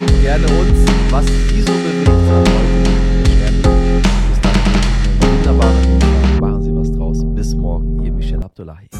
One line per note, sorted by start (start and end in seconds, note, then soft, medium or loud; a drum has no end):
0.00 0.44 F3 medium
0.00 0.44 C4 medium
0.00 0.45 G#4 medium
0.08 1.63 F1 medium
0.08 kick loud
0.08 ride medium
0.47 1.62 F3 medium
0.47 1.63 C4 medium
0.47 1.64 G#4 medium
0.47 ride medium
0.70 kick medium
0.87 snare loud
0.87 ride medium
1.09 ride soft
1.27 ride medium
1.49 ride soft
1.67 2.02 F3 medium
1.67 2.02 C4 medium
1.67 2.03 G#4 medium
1.67 ride medium
2.06 2.42 F2 medium
2.06 2.25 F3 medium
2.06 2.25 C4 medium
2.06 2.25 G#4 medium
2.06 kick medium
2.06 ride medium
2.27 3.59 F3 medium
2.27 3.60 C4 medium
2.27 3.61 G#4 medium
2.45 3.21 F1 loud
2.45 snare loud
2.45 ride medium
2.85 snare soft
2.85 ride medium
3.25 3.60 F1 loud
3.25 kick loud
3.25 ride medium
3.47 ride soft
3.64 4.40 F1 loud
3.64 3.96 F3 medium
3.64 3.96 C4 medium
3.64 3.97 G#4 medium
3.64 kick medium
3.64 ride medium
4.04 snare loud
4.04 open hi-hat medium
4.43 5.22 F1 medium
4.43 snare medium
4.43 ride medium
4.54 snare medium
4.54 ride medium
4.65 snare medium
4.65 ride medium
4.74 snare medium
4.74 ride medium
4.83 ride medium
5.04 ride soft
5.21 5.42 D#1 medium
5.21 5.57 F3 medium
5.21 5.57 C4 medium
5.21 5.58 G#4 medium
5.21 snare medium
5.21 ride medium
5.44 6.38 C2 medium
5.44 ride soft
5.61 5.97 F3 medium
5.61 5.97 C4 medium
5.61 5.97 A#4 medium
5.61 ride medium
5.83 ride soft
6.01 6.38 D#3 medium
6.01 6.40 A#3 medium
6.01 6.42 G4 medium
6.01 snare soft
6.01 ride medium
6.24 snare medium
6.39 8.42 F1 medium
6.39 8.42 D#3 medium
6.39 8.42 A#3 medium
6.39 8.42 G4 medium
6.39 ride medium
6.79 ride medium
7.19 ride medium
7.42 ride soft
7.59 ride medium
7.81 ride soft
7.99 ride medium
8.38 ride medium